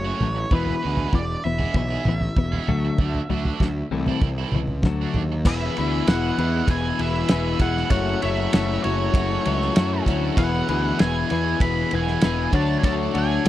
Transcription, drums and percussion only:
0.20 floor tom medium
0.20 mid tom medium
0.51 kick loud
0.51 floor tom medium
0.66 floor tom medium
0.97 floor tom medium
1.13 kick loud
1.59 floor tom medium
1.74 kick medium
1.74 floor tom medium
2.05 floor tom medium
2.05 mid tom medium
2.21 floor tom medium
2.36 kick loud
2.53 floor tom medium
2.68 floor tom medium
2.68 mid tom medium
2.98 kick medium
2.98 floor tom medium
3.14 floor tom medium
3.30 floor tom medium
3.45 floor tom medium
3.60 kick loud
3.60 snare medium
4.06 floor tom medium
4.21 kick loud
4.21 floor tom medium
4.52 floor tom medium
4.52 mid tom medium
4.67 floor tom medium
4.83 kick loud
4.83 snare medium
4.83 mid tom medium
5.14 floor tom medium
5.14 mid tom medium
5.45 kick loud
5.45 crash loud
5.77 ride medium
6.07 snare loud
6.07 ride medium
6.38 ride medium
6.68 kick loud
6.68 ride medium
6.99 ride medium
7.28 snare loud
7.28 ride loud
7.59 kick medium
7.59 ride medium
7.77 snare soft
7.90 kick loud
7.90 ride loud
8.22 ride medium
8.53 snare loud
8.53 ride loud
8.84 ride medium
9.14 kick loud
9.14 ride loud
9.45 ride medium
9.62 snare soft
9.76 snare loud
9.76 ride loud
10.06 kick medium
10.06 ride medium
10.37 kick loud
10.37 ride medium
10.69 ride medium
10.99 snare loud
10.99 ride medium
11.30 ride medium
11.60 kick loud
11.60 ride medium
11.91 ride medium
12.07 snare soft
12.21 snare loud
12.21 ride loud
12.53 kick medium
12.53 ride medium
12.83 kick loud
12.83 ride medium
13.15 ride medium
13.45 ride loud

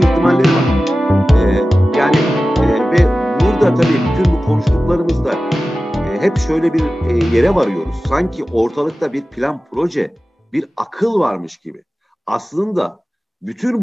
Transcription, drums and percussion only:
0.02 kick medium
0.02 closed hi-hat medium
0.44 snare loud
0.44 closed hi-hat medium
0.87 closed hi-hat medium
1.29 kick loud
1.29 closed hi-hat medium
1.71 closed hi-hat medium
1.94 closed hi-hat soft
2.13 snare loud
2.13 closed hi-hat medium
2.56 closed hi-hat medium
2.98 kick loud
2.98 closed hi-hat medium
3.40 kick medium
3.40 closed hi-hat medium
3.83 snare loud
3.83 closed hi-hat medium
4.25 kick loud
4.25 closed hi-hat medium
4.67 kick loud
4.67 closed hi-hat medium
5.09 closed hi-hat medium
5.32 closed hi-hat soft
5.52 snare loud
5.52 closed hi-hat medium
5.94 closed hi-hat medium
6.36 kick loud
6.36 closed hi-hat medium
6.78 kick medium
6.78 closed hi-hat medium
7.21 snare loud
7.21 closed hi-hat medium
7.63 closed hi-hat medium
8.05 kick loud
8.05 closed hi-hat medium
8.47 closed hi-hat medium
8.70 closed hi-hat soft
8.90 snare loud
8.90 closed hi-hat medium
9.32 closed hi-hat medium
9.74 kick loud
9.74 closed hi-hat medium
10.16 kick medium
10.16 closed hi-hat medium
10.59 snare loud
10.59 closed hi-hat medium
11.01 kick loud
11.01 closed hi-hat medium

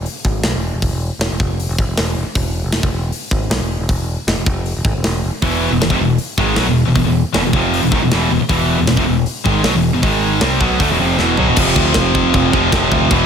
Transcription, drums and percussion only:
0.06 open hi-hat medium
0.25 kick loud
0.43 snare loud
0.43 open hi-hat medium
0.82 kick medium
0.82 open hi-hat soft
1.21 snare loud
1.21 open hi-hat soft
1.40 kick loud
1.60 open hi-hat medium
1.78 kick loud
1.97 snare loud
1.97 open hi-hat medium
2.35 kick loud
2.35 open hi-hat medium
2.72 snare loud
2.72 open hi-hat medium
2.83 kick medium
3.12 open hi-hat medium
3.31 kick loud
3.51 snare loud
3.51 open hi-hat medium
3.89 kick medium
3.89 open hi-hat medium
4.28 snare loud
4.28 open hi-hat soft
4.46 kick loud
4.66 open hi-hat medium
4.85 kick loud
5.04 snare loud
5.04 open hi-hat medium
5.42 kick loud
5.42 open hi-hat medium
5.82 snare loud
5.82 open hi-hat medium
5.90 kick medium
6.18 open hi-hat medium
6.38 kick loud
6.56 snare loud
6.56 open hi-hat medium
6.95 kick medium
6.95 open hi-hat medium
7.34 snare loud
7.34 open hi-hat medium
7.53 kick loud
7.74 open hi-hat medium
7.92 kick loud
8.11 snare loud
8.11 open hi-hat medium
8.49 kick loud
8.49 open hi-hat medium
8.87 snare loud
8.87 open hi-hat medium
8.97 kick loud
9.26 open hi-hat medium
9.46 kick loud
9.64 snare loud
9.64 open hi-hat medium
10.03 kick loud
10.03 open hi-hat medium
10.41 snare loud
10.41 open hi-hat medium
10.61 kick loud
10.80 kick loud
10.80 open hi-hat medium
11.19 snare medium
11.37 floor tom medium
11.56 kick loud
11.56 crash loud
11.56 china medium
11.76 kick medium
11.94 kick loud
11.94 snare loud
11.94 china medium
12.15 kick medium
12.34 kick loud
12.34 china medium
12.53 kick medium
12.72 kick loud
12.72 snare loud
12.72 china medium
12.92 kick medium
13.11 kick loud
13.11 china medium

